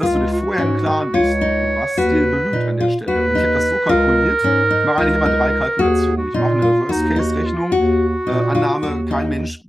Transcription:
0.03 bass clarinet C#2, nylon-string guitar F4, clarinet F4
0.33 clarinet F#4
0.58 bass clarinet G#2, nylon-string guitar C#4
0.86 nylon-string guitar D#4
1.13 bass clarinet C#2, nylon-string guitar F4, clarinet C#5
1.41 nylon-string guitar D#4
1.97 bass clarinet D#2, nylon-string guitar F#4, clarinet B4
2.52 bass clarinet A#2, nylon-string guitar D#4
2.80 nylon-string guitar F4
3.07 bass clarinet D#2, nylon-string guitar F#4, clarinet B4
3.35 nylon-string guitar D#4
3.89 bass clarinet C#2, nylon-string guitar F4, clarinet A#4
4.43 bass clarinet G#2, nylon-string guitar C#4
4.71 nylon-string guitar D#4
4.97 bass clarinet C#2, nylon-string guitar F4, clarinet A#4
5.26 nylon-string guitar D#4
5.79 bass clarinet D#2, nylon-string guitar F#4, clarinet G#4
6.17 clarinet F#4
6.34 bass clarinet A#2, nylon-string guitar D#4, clarinet F4
6.62 nylon-string guitar F4
6.89 bass clarinet D#2, clarinet D#4, nylon-string guitar F#4
7.16 nylon-string guitar D#4, clarinet F#4
7.46 clarinet F4
7.72 bass clarinet D#2, nylon-string guitar F#4, clarinet F#4
8.27 bass clarinet A#2, nylon-string guitar D#4
8.55 nylon-string guitar F4
8.83 bass clarinet D#2, nylon-string guitar F#4
9.11 nylon-string guitar D#4

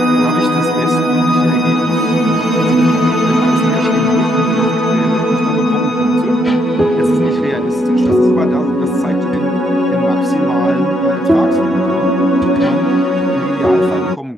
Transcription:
Already playing: ambient pad E3 B3 D#4 B4, synth drone F#3, synth texture D#6
0.25 ambient pad A3
0.58 ambient pad A4
6.23 synth drone F#3, ambient pad F#3, synth texture D#6
6.55 ambient pad C#4
6.79 felt piano G#4
7.65 ambient pad C#5
8.10 felt piano F#4
11.29 felt piano E4
12.63 ambient pad A#4
13.32 ambient pad D#4
13.64 felt piano F#4

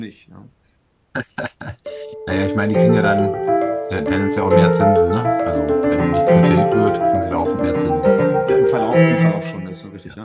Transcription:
1.86 french horn A4, marimba D5
2.30 grand piano D4, marimba D5
2.74 cello F3, grand piano G4, marimba C5
2.89 grand piano A4
3.04 grand piano G4, marimba F5
3.19 marimba G4
3.34 grand piano G4
3.47 grand piano E4, marimba F5
3.62 french horn A4, marimba D5
4.06 grand piano D4, marimba D5
4.51 cello F3, grand piano A4, marimba C5
4.66 grand piano A#4
4.80 grand piano A4, marimba F5
4.95 marimba A4
5.10 grand piano A4
5.24 grand piano E4, marimba F5
5.39 french horn A4, marimba D5
5.54 grand piano D4
5.69 grand piano C4, marimba A4
5.83 grand piano D4, marimba D5
5.98 cello D3, grand piano C4
6.13 marimba F5
6.27 cello F3, grand piano G4, marimba C5
6.42 cello D3, grand piano A4
6.57 grand piano G4, marimba F5
6.72 grand piano F4, marimba G4
6.87 grand piano G4
7.00 grand piano E4, marimba F5
7.15 french horn A#4, marimba D5
7.30 grand piano D4
7.45 grand piano C4, marimba A#4
7.59 grand piano D4, marimba D5
7.74 cello D3, grand piano C4
7.89 marimba G5
8.03 cello G3, grand piano A#4, marimba C5
8.18 cello D3, grand piano C5
8.34 grand piano A#4, marimba G5
8.48 grand piano G4, marimba G4
8.64 grand piano A#4
8.78 grand piano E4, marimba G5
8.92 cello E3, grand piano E4, marimba C5

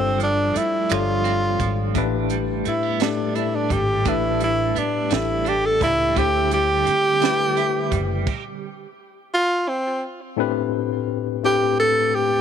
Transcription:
Already playing: fingered electric bass G1, clean electric guitar G2 G3 C4, tine electric piano G3 D4 F4 A4 C5, tenor saxophone C4
0.18 clean electric guitar F3, closed hi-hat
0.23 tenor saxophone D4
0.54 clean electric guitar A3, tenor saxophone E4, muted fingered electric bass stroke, closed hi-hat
0.90 fingered electric bass G1, clean electric guitar F3, tine electric piano G3 D4 F4 A4 C#5, tenor saxophone F4, finger snap, closed hi-hat
1.00 tine electric piano D5
1.24 clean electric guitar C4, closed hi-hat
1.60 fingered electric bass G#1, clean electric guitar F3, kick, closed hi-hat
1.95 fingered electric bass A1, tine electric piano A2 A3 C#4 G4 B4, clean electric guitar A2 D4, kick, closed hi-hat
2.03 tine electric piano D4
2.30 clean electric guitar G3, closed hi-hat
2.65 clean electric guitar A3, tenor saxophone E4, muted fingered electric bass stroke, closed hi-hat
2.83 clean electric guitar B3
3.00 tine electric piano A2 A3 D4 G4 A4, clean electric guitar G3, tenor saxophone D4, snare, closed hi-hat
3.35 clean electric guitar D4, tenor saxophone E4, closed hi-hat
3.55 tenor saxophone D4
3.70 fingered electric bass G#1, clean electric guitar G3, tenor saxophone G4, kick, closed hi-hat
4.05 fingered electric bass A1, clean electric guitar A2 D4, tine electric piano A2 A3 D4 G4 B4, tenor saxophone E4, kick, closed hi-hat
4.40 clean electric guitar G3, tenor saxophone E4, closed hi-hat
4.75 clean electric guitar B3, tenor saxophone D4, muted fingered electric bass stroke, closed hi-hat
5.10 fingered electric bass A1, tine electric piano A2 A3 D4 G4 A4, clean electric guitar G3, tenor saxophone E4, snare, closed hi-hat
5.45 clean electric guitar D4, tenor saxophone G4, closed hi-hat
5.66 tenor saxophone A4
5.80 fingered electric bass C#2, clean electric guitar G3, tenor saxophone E4, kick, closed hi-hat
6.16 fingered electric bass D2, clean electric guitar D3 E4, tine electric piano D3 A3 E4 G4 C5, tenor saxophone G4, kick, closed hi-hat
6.51 clean electric guitar G3, tenor saxophone G4, closed hi-hat
6.85 clean electric guitar C4, muted fingered electric bass stroke, closed hi-hat
7.21 tine electric piano D3 A3 E4 G4 B4, clean electric guitar G3, snare, closed hi-hat
7.57 clean electric guitar E4, closed hi-hat
7.91 fingered electric bass F#1, clean electric guitar G3, kick, closed hi-hat
8.27 kick, crash
9.34 tenor saxophone F4
9.69 tenor saxophone C4
10.37 tine electric piano A2 A3 C4 D4 G4 B4
11.43 tine electric piano A2 A3 C4 D4 G4 B4, tenor saxophone G4
11.80 tenor saxophone A4
12.15 tenor saxophone G4

